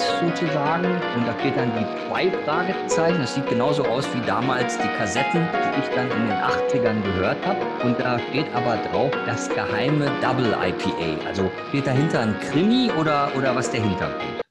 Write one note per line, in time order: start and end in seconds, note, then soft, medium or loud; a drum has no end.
0.00 0.25 C#5 medium
0.00 0.27 F5 loud
0.08 0.62 B1 loud
0.08 0.45 B2 medium
0.08 0.45 F#3 medium
0.08 0.46 B3 medium
0.08 0.45 C#4 medium
0.08 0.46 C#4 medium
0.08 0.46 F#4 medium
0.08 cowbell loud
0.08 long guiro medium
0.28 0.45 B4 medium
0.28 0.45 D#5 medium
0.46 0.83 F#3 medium
0.46 0.84 B3 medium
0.46 0.84 C#4 medium
0.46 0.56 F#4 medium
0.46 0.84 F#4 medium
0.46 0.82 B4 medium
0.46 0.52 C#5 medium
0.46 cowbell medium
0.46 short guiro medium
0.65 0.74 B1 medium
0.65 0.82 G#4 medium
0.65 0.85 B4 medium
0.65 short guiro medium
0.75 0.83 B1 medium
0.83 1.02 A#1 loud
0.83 1.36 F4 medium
0.83 1.02 F4 medium
0.83 1.37 A#4 medium
0.83 muted steel-string acoustic guitar stroke medium
0.83 cowbell loud
0.83 long guiro medium
1.02 1.29 F2 medium
1.02 1.21 G#3 medium
1.02 1.39 D4 medium
1.02 1.21 D4 medium
1.02 1.20 F4 medium
1.21 1.39 F3 medium
1.21 1.40 G#3 medium
1.21 1.40 D4 medium
1.21 1.38 F4 medium
1.21 cowbell medium
1.21 short guiro medium
1.31 1.40 A#1 medium
1.39 1.58 A#1 medium
1.39 1.59 G#3 medium
1.39 1.59 D4 medium
1.39 1.58 F4 medium
1.39 1.58 F#4 medium
1.39 short guiro medium
1.58 2.13 D#2 loud
1.58 1.96 D#3 medium
1.58 1.96 F#3 medium
1.58 1.96 A#3 medium
1.58 1.97 F4 medium
1.58 1.76 A#4 medium
1.58 cowbell loud
1.58 long guiro medium
1.76 2.14 D#5 medium
1.96 2.33 D#3 medium
1.96 2.33 F#3 medium
1.96 2.34 A#3 medium
1.96 2.34 F4 medium
1.96 cowbell medium
1.96 short guiro medium
2.15 2.24 D#2 medium
2.15 2.51 G#4 medium
2.15 short guiro medium
2.25 2.33 D#2 medium
2.34 2.52 G#1 loud
2.34 muted steel-string acoustic guitar stroke medium
2.34 cowbell loud
2.34 long guiro medium
2.52 2.80 D#2 medium
2.52 2.71 F#3 medium
2.52 2.71 B3 medium
2.52 2.71 D#4 medium
2.52 2.89 F#4 medium
2.52 2.71 G#4 medium
2.71 2.90 F#3 medium
2.71 2.90 B3 medium
2.71 2.91 D#4 medium
2.71 2.89 G#4 medium
2.71 cowbell medium
2.71 short guiro medium
2.81 2.90 G#1 medium
2.90 3.09 G#1 medium
2.90 3.09 F#3 medium
2.90 3.09 B3 medium
2.90 3.09 D#4 medium
2.90 3.09 G#4 medium
2.90 3.09 B4 medium
2.90 short guiro medium
3.09 3.63 B1 medium
3.09 3.46 B2 medium
3.09 3.46 F#3 medium
3.09 3.47 B3 medium
3.09 3.46 C#4 medium
3.09 3.47 C#4 medium
3.09 3.47 F#4 medium
3.09 cowbell loud
3.09 long guiro medium
3.47 3.84 F#3 medium
3.47 3.85 B3 medium
3.47 3.85 C#4 medium
3.47 3.85 F#4 medium
3.47 3.83 B4 medium
3.47 cowbell medium
3.47 short guiro medium
3.66 3.75 B1 medium
3.66 short guiro medium
3.75 3.84 B1 loud
3.84 4.03 A#1 loud
3.84 4.03 F4 medium
3.84 muted steel-string acoustic guitar stroke medium
3.84 cowbell loud
3.84 long guiro medium
4.03 4.31 F2 medium
4.03 4.21 G#3 medium
4.03 4.22 D4 medium
4.03 4.40 D4 medium
4.03 4.21 F4 medium
4.22 4.40 F3 medium
4.22 4.41 G#3 medium
4.22 4.41 D4 medium
4.22 4.40 F4 medium
4.22 cowbell medium
4.22 short guiro medium
4.31 4.40 A#1 medium
4.41 4.59 A#1 medium
4.41 4.60 G#3 medium
4.41 4.60 D4 medium
4.41 4.59 F4 medium
4.41 4.60 F#4 medium
4.41 short guiro medium
4.60 5.13 D#2 loud
4.60 4.96 D#3 medium
4.60 4.97 F#3 medium
4.60 4.97 A#3 medium
4.60 4.98 F4 medium
4.60 4.78 A#4 medium
4.60 4.78 F5 loud
4.60 cowbell loud
4.60 long guiro medium
4.79 5.16 D#5 medium
4.79 5.15 D#5 medium
4.79 5.17 F#5 loud
4.97 5.34 D#3 medium
4.97 5.35 F#3 medium
4.97 5.35 A#3 medium
4.97 5.36 F4 medium
4.97 cowbell medium
4.97 short guiro medium
5.16 5.25 D#2 medium
5.16 5.53 G#4 medium
5.16 5.37 F5 medium
5.16 5.34 G#5 loud
5.16 short guiro medium
5.26 5.35 D#2 loud
5.34 5.53 G#1 loud
5.34 5.53 D#5 medium
5.34 5.53 F#5 loud
5.34 muted steel-string acoustic guitar stroke medium
5.34 cowbell loud
5.34 long guiro medium
5.53 5.81 D#2 medium
5.53 5.72 F#3 medium
5.53 5.73 B3 medium
5.53 5.73 D#4 medium
5.53 5.91 F#4 medium
5.53 5.72 G#4 medium
5.53 5.71 C#5 medium
5.53 5.71 F5 loud
5.72 5.91 F#3 medium
5.72 5.92 B3 medium
5.72 5.92 D#4 medium
5.72 5.92 G#4 medium
5.72 5.90 B4 medium
5.72 5.92 D#5 medium
5.72 cowbell medium
5.72 short guiro medium
5.82 5.91 G#1 medium
5.91 6.10 G#1 medium
5.91 6.11 F#3 medium
5.91 6.11 B3 medium
5.91 6.11 D#4 medium
5.91 6.12 G#4 medium
5.91 6.11 G#4 medium
5.91 6.12 B4 medium
5.91 6.10 B4 medium
5.91 short guiro medium
6.10 6.64 B1 loud
6.10 6.48 B2 medium
6.10 6.47 F#3 medium
6.10 6.48 B3 medium
6.10 6.47 C#4 medium
6.10 6.49 C#4 medium
6.10 6.28 F#4 medium
6.10 6.49 F#4 medium
6.10 6.30 C#5 medium
6.10 cowbell loud
6.10 long guiro medium
6.29 6.64 C#5 medium
6.29 6.65 F#5 medium
6.48 6.85 F#3 medium
6.48 6.86 B3 medium
6.48 6.86 C#4 medium
6.48 6.87 F#4 medium
6.48 6.85 B4 medium
6.48 cowbell medium
6.48 short guiro medium
6.67 6.76 B1 medium
6.67 short guiro medium
6.76 6.85 B1 loud
6.86 7.04 A#1 loud
6.86 7.04 F4 medium
6.86 muted steel-string acoustic guitar stroke medium
6.86 cowbell loud
6.86 long guiro medium
7.04 7.32 F2 medium
7.04 7.23 G#3 medium
7.04 7.41 D4 medium
7.04 7.23 D4 medium
7.04 7.23 F4 medium
7.23 7.42 F3 medium
7.23 7.42 G#3 medium
7.23 7.42 D4 medium
7.23 7.41 F4 medium
7.23 cowbell medium
7.23 short guiro medium
7.32 7.42 A#1 medium
7.42 7.61 A#1 medium
7.42 7.62 G#3 medium
7.42 7.61 D4 medium
7.42 7.61 F4 medium
7.42 7.61 F#4 medium
7.42 short guiro medium
7.61 8.15 D#2 loud
7.61 7.97 D#3 medium
7.61 7.98 F#3 medium
7.61 7.99 A#3 medium
7.61 7.99 F4 medium
7.61 7.80 A#4 medium
7.61 cowbell loud
7.61 long guiro medium
7.80 8.17 D#5 medium
7.98 8.36 D#3 medium
7.98 8.36 F#3 medium
7.98 8.37 A#3 medium
7.98 8.37 F4 medium
7.98 cowbell medium
7.98 short guiro medium
8.18 8.27 D#2 medium
8.18 8.55 G#4 medium
8.18 short guiro medium
8.28 8.36 D#2 loud
8.37 8.55 G#1 loud
8.37 muted steel-string acoustic guitar stroke medium
8.37 cowbell loud
8.37 long guiro medium
8.55 8.82 D#2 medium
8.55 8.73 F#3 medium
8.55 8.74 B3 medium
8.55 8.74 D#4 medium
8.55 8.93 F#4 medium
8.55 8.73 G#4 medium
8.75 8.93 F#3 medium
8.75 8.93 B3 medium
8.75 8.93 D#4 medium
8.75 8.92 G#4 medium
8.75 cowbell medium
8.75 short guiro medium
8.83 8.92 G#1 medium
8.93 9.11 G#1 medium
8.93 9.12 F#3 medium
8.93 9.12 B3 medium
8.93 9.12 D#4 medium
8.93 9.11 G#4 medium
8.93 9.12 B4 medium
8.93 short guiro medium
9.12 9.66 B1 loud
9.12 9.49 B2 medium
9.12 9.49 F#3 medium
9.12 9.49 B3 medium
9.12 9.49 C#4 medium
9.12 9.50 C#4 medium
9.12 9.50 F#4 medium
9.12 cowbell loud
9.12 high bongo loud
9.12 long guiro medium
9.50 9.87 F#3 soft
9.50 9.87 B3 medium
9.50 9.88 C#4 medium
9.50 9.88 F#4 medium
9.50 9.87 B4 medium
9.50 cowbell medium
9.50 high bongo loud
9.50 short guiro medium
9.68 9.78 B1 medium
9.68 low bongo medium
9.68 short guiro medium
9.78 9.87 B1 loud
9.87 10.05 A#1 loud
9.87 10.06 F4 medium
9.87 muted steel-string acoustic guitar stroke medium
9.87 cowbell loud
9.87 low bongo medium
9.87 long guiro medium
10.06 10.33 F2 medium
10.06 10.24 G#3 medium
10.06 10.43 D4 medium
10.06 10.25 D4 medium
10.06 10.24 F4 medium
10.06 low bongo loud
10.25 10.43 F3 soft
10.25 10.43 G#3 medium
10.25 10.44 D4 medium
10.25 10.43 F4 medium
10.25 cowbell medium
10.25 low bongo loud
10.25 short guiro medium
10.34 10.43 A#1 medium
10.44 10.62 A#1 medium
10.44 10.63 G#3 medium
10.44 10.63 D4 medium
10.44 10.62 F4 medium
10.44 10.63 F#4 medium
10.44 low bongo medium
10.44 short guiro medium
10.62 10.90 D#2 medium
10.62 11.37 D#3 medium
10.62 11.38 F#3 medium
10.62 11.38 A#3 medium
10.62 11.39 F4 medium
10.62 cowbell loud
10.62 long guiro medium
10.83 11.01 A#4 medium
10.91 11.18 D#2 medium
11.01 11.20 D#5 medium
11.01 cowbell medium
11.01 short guiro medium
11.19 11.39 D#2 medium
11.19 11.57 G#4 medium
11.19 short guiro medium
11.37 11.65 G#1 medium
11.37 muted steel-string acoustic guitar stroke medium
11.37 cowbell loud
11.37 long guiro medium
11.58 11.94 D#5 medium
11.67 11.75 G#1 medium
11.76 11.94 F#3 medium
11.76 11.94 B3 medium
11.76 11.94 D#4 medium
11.76 11.93 G#4 medium
11.76 cowbell medium
11.76 short guiro medium
11.85 12.12 G#2 medium
11.94 12.13 F#3 medium
11.94 12.13 B3 medium
11.94 12.13 D#4 medium
11.94 12.13 F#4 medium
11.94 12.13 G#4 medium
11.94 short guiro medium
12.13 12.40 B1 medium
12.13 12.88 B2 medium
12.13 12.89 F#3 medium
12.13 12.89 B3 medium
12.13 12.50 C#4 medium
12.13 12.89 C#4 medium
12.13 12.90 F#4 medium
12.13 cowbell loud
12.13 long guiro medium
12.42 12.69 B1 loud
12.51 12.88 F#4 medium
12.51 cowbell medium
12.51 short guiro medium
12.71 12.89 B1 medium
12.71 short guiro medium
12.89 13.16 A#1 loud
12.89 13.07 D4 medium
12.89 muted steel-string acoustic guitar stroke medium
12.89 cowbell loud
12.89 long guiro medium
13.07 13.44 G#4 medium
13.18 13.26 A#1 medium
13.26 13.45 F3 medium
13.26 13.45 G#3 medium
13.26 13.45 D4 medium
13.26 13.44 F4 medium
13.26 cowbell medium
13.26 short guiro medium
13.36 13.63 A#2 medium
13.45 13.65 G#3 medium
13.45 13.64 D4 medium
13.45 13.64 F4 medium
13.45 13.82 D#5 medium
13.45 short guiro medium
13.63 13.91 D#2 loud
13.63 14.38 D#3 medium
13.63 14.38 F#3 medium
13.63 14.40 A#3 medium
13.63 14.40 F4 medium
13.63 cowbell loud
13.63 long guiro medium
13.83 14.01 A#4 medium
13.92 14.19 D#2 loud
14.02 14.20 D#5 medium
14.02 cowbell medium
14.02 short guiro medium
14.20 14.42 D#2 medium
14.20 14.42 G#4 medium
14.20 short guiro medium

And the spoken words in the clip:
sozusagen und da steht dann die zwei Fragezeichen. Das sieht genauso aus wie damals die Kassetten, die ich dann in den 80ern gehört habe. Und da steht aber drauf das geheime Double IPA. Also steht dahinter ein Krimi oder, oder was der Hintergrund?